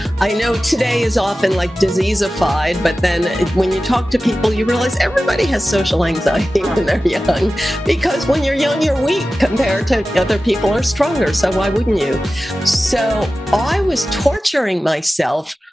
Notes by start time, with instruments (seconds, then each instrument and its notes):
Already playing: string section A#3
0.05 string section C#3 E3 E4, kick, closed hi-hat, shaker
0.17 detuned saw bass A#1, synth pluck A#4, shaker
0.30 synth pluck E5, open hi-hat, shaker
0.42 detuned saw bass A#1, synth pluck E5, closed hi-hat, shaker
0.54 synth pluck C#6, kick, snare, closed hi-hat, shaker
0.78 detuned saw bass A#2, synth pluck A#5, open hi-hat, shaker
0.91 detuned saw bass A#2, synth pluck C#6, closed hi-hat, shaker
1.03 synth pluck A#4, kick, closed hi-hat, shaker
1.15 detuned saw bass A#1, shaker
1.27 open hi-hat, shaker
1.39 detuned saw bass A#2, synth pluck C#5, closed hi-hat, shaker
1.51 kick, snare, closed hi-hat, shaker
1.64 synth pluck C#6, shaker
1.76 detuned saw bass A#1, synth pluck E5, open hi-hat, shaker
1.88 detuned saw bass A#2, synth pluck A#4, closed hi-hat, shaker
2.00 string section D#3 G#3 A#3 G#4, synth pluck A#5, kick, closed hi-hat, shaker
2.13 detuned saw bass G#1
2.25 supersaw synth G#2 A#3 D#4 G#4 A#4, synth pluck G#4, open hi-hat, shaker
2.37 detuned saw bass G#1, synth pluck A#5, closed hi-hat, shaker
2.49 synth pluck G#4, kick, snare, closed hi-hat, shaker
2.73 detuned saw bass G#1, supersaw synth G#2 A#3 D#4 G#4 A#4, open hi-hat, shaker
2.86 detuned saw bass G#1, synth pluck G#5, closed hi-hat, shaker
2.98 kick, closed hi-hat, shaker
3.10 detuned saw bass A#1, synth pluck G#4
3.22 supersaw synth G#2 A#3 D#4 G#4 A#4, synth pluck D#5, open hi-hat, shaker
3.34 detuned saw bass A#1, synth pluck D#5, closed hi-hat, shaker
3.47 synth pluck A#5, kick, snare, closed hi-hat, shaker
3.60 shaker
3.71 detuned saw bass G#1, supersaw synth A#3 D#4 G#4 A#4, synth pluck G#4, open hi-hat, shaker
3.83 detuned saw bass G#1, synth pluck A#5, closed hi-hat, shaker
3.95 string section C#3 F#3 F#4, synth pluck F#4, kick, closed hi-hat, shaker
4.08 detuned saw bass F#1
4.20 supersaw synth A#3 C#4 F#4 A#4, open hi-hat, shaker
4.32 detuned saw bass F#1, synth pluck F#5, closed hi-hat, shaker
4.44 kick, snare, closed hi-hat, shaker
4.56 synth pluck F#4
4.69 detuned saw bass F#2, supersaw synth A#3 C#4 F#4 A#4, synth pluck C#5, open hi-hat, shaker
4.81 detuned saw bass F#2, synth pluck C#5, closed hi-hat, shaker
4.93 synth pluck A#5, kick, closed hi-hat, shaker
5.05 detuned saw bass E1
5.17 supersaw synth A#3 C#4 F#4 A#4, synth pluck F#4, open hi-hat, shaker
5.29 detuned saw bass A#1, synth pluck A#5, closed hi-hat, shaker
5.42 synth pluck F#4, kick, snare, closed hi-hat, shaker
5.55 shaker
5.66 detuned saw bass C#2, supersaw synth G#2 A#3 C#4 F#4 A#4, open hi-hat, shaker
5.78 detuned saw bass C#2, synth pluck F#5, closed hi-hat, shaker
5.90 string section G#2 D#3 A#3 D#4, kick, closed hi-hat, shaker
6.03 detuned saw bass G#1, synth pluck G#4
6.15 supersaw synth G#2 A#3 D#4 G#4 A#4, synth pluck D#5, open hi-hat, shaker
6.27 detuned saw bass G#1, synth pluck D#5, closed hi-hat, shaker
6.39 synth pluck A#5, kick, snare, closed hi-hat, shaker
6.64 detuned saw bass G#1, supersaw synth G#2 A#3 D#4 G#4 A#4, synth pluck G#4, open hi-hat, shaker
6.76 detuned saw bass G#1, synth pluck A#5, closed hi-hat, shaker
6.88 synth pluck G#4, kick, closed hi-hat, shaker
7.00 detuned saw bass A#1
7.12 supersaw synth G#2 A#3 D#4 G#4 A#4, open hi-hat, shaker
7.25 detuned saw bass A#1, synth pluck G#5, closed hi-hat, shaker
7.37 kick, snare, closed hi-hat, shaker
7.49 synth pluck G#4, shaker
7.61 detuned saw bass G#1, supersaw synth A#2 A#3 D#4 G#4 A#4, synth pluck D#5, open hi-hat, shaker
7.74 detuned saw bass G#1, synth pluck D#5, closed hi-hat, shaker
7.86 string section C#3 E3 A#3 E4, synth pluck C#6, kick, closed hi-hat, shaker
7.98 detuned saw bass A#1, snare
8.10 supersaw synth A#2 A#3 C#4 E4 A#4, synth pluck A#4, open hi-hat, shaker
8.22 detuned saw bass A#1, synth pluck C#6, closed hi-hat, shaker
8.34 synth pluck A#4, kick, snare, closed hi-hat, shaker
8.59 detuned saw bass A#2, supersaw synth A#2 A#3 C#4 E4 A#4, open hi-hat, shaker
8.71 detuned saw bass A#2, synth pluck A#5, closed hi-hat, shaker
8.83 kick, closed hi-hat, reverse cymbal, shaker
8.95 detuned saw bass A#1, synth pluck A#4, shaker
9.08 supersaw synth A#2 A#3 C#4 E4 A#4, synth pluck A#5, open hi-hat, shaker
9.20 detuned saw bass A#2, synth pluck A#5, closed hi-hat, shaker
9.32 synth pluck A#4, kick, snare, closed hi-hat, shaker
9.44 synth pluck A#4, clap, shaker
9.56 detuned saw bass A#1, supersaw synth G#2 A#3 C#4 E4 A#4, synth pluck C#6, open hi-hat, shaker
9.69 detuned saw bass A#2, synth pluck A#5, clap, closed hi-hat, shaker
9.81 string section A#2 D#3 G#3 D#4, kick, closed hi-hat, shaker
9.93 detuned saw bass G#1, synth pluck G#4
10.05 supersaw synth G#2 A#3 D#4 G#4 A#4, synth pluck D#5, open hi-hat, shaker
10.17 detuned saw bass G#1, synth pluck D#5, closed hi-hat, shaker
10.30 synth pluck A#5, kick, snare, closed hi-hat, shaker
10.54 detuned saw bass G#1, supersaw synth G#2 A#3 D#4 G#4 A#4, synth pluck G#4, open hi-hat, shaker
10.66 detuned saw bass G#1, synth pluck A#5, closed hi-hat, shaker
10.78 synth pluck G#4, kick, closed hi-hat, shaker
10.91 detuned saw bass A#1
11.03 supersaw synth G#2 A#3 D#4 G#4 A#4, open hi-hat, shaker
11.15 detuned saw bass A#1, synth pluck G#5, closed hi-hat, shaker
11.27 kick, snare, closed hi-hat, shaker
11.40 synth pluck G#4, shaker
11.52 detuned saw bass G#1, supersaw synth A#3 D#4 G#4 A#4, synth pluck D#5, open hi-hat, shaker
11.64 detuned saw bass G#1, synth pluck D#5, closed hi-hat, shaker
11.76 string section C#3 F#3 A#3 F#4, synth pluck A#5, kick, closed hi-hat, shaker
11.88 detuned saw bass F#1
12.00 supersaw synth A#3 C#4 F#4 A#4, synth pluck F#4, open hi-hat, shaker
12.13 detuned saw bass F#1, synth pluck A#5, closed hi-hat, shaker
12.25 synth pluck F#4, kick, snare, closed hi-hat, shaker
12.49 detuned saw bass F#2, supersaw synth A#3 C#4 F#4 A#4, open hi-hat, shaker
12.61 detuned saw bass F#2, synth pluck F#5, closed hi-hat, shaker
12.73 kick, closed hi-hat, shaker
12.86 detuned saw bass E1, synth pluck F#4
12.98 supersaw synth A#3 C#4 F#4 A#4, synth pluck C#5, open hi-hat, shaker
13.10 detuned saw bass A#1, synth pluck C#5, closed hi-hat, shaker
13.22 synth pluck A#5, kick, snare, closed hi-hat, shaker
13.35 shaker
13.47 detuned saw bass C#2, supersaw synth G#2 A#3 C#4 F#4 A#4, synth pluck F#4, open hi-hat, shaker
13.59 detuned saw bass C#2, synth pluck A#5, closed hi-hat, shaker
13.71 string section D#3 G#3 G#4, synth pluck G#4, kick, closed hi-hat, shaker
13.83 detuned saw bass G#1
13.95 supersaw synth G#2 A#3 D#4 G#4 A#4, open hi-hat, shaker
14.08 detuned saw bass G#1, synth pluck G#5, closed hi-hat, shaker
14.20 kick, snare, closed hi-hat, shaker
14.32 synth pluck G#4